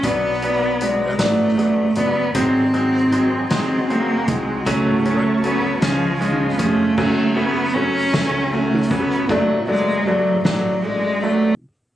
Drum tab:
CC |------|------|------|x-----|
RD |------|------|------|-xxxxx|
HH |xxxxxx|xxxxxx|xxxxxx|------|
SD |---o--|---o--|---o--|---o--|
BD |o-----|o----o|o----o|o----o|

CC |------|
RD |xxxxxx|
HH |------|
SD |---o--|
BD |o-----|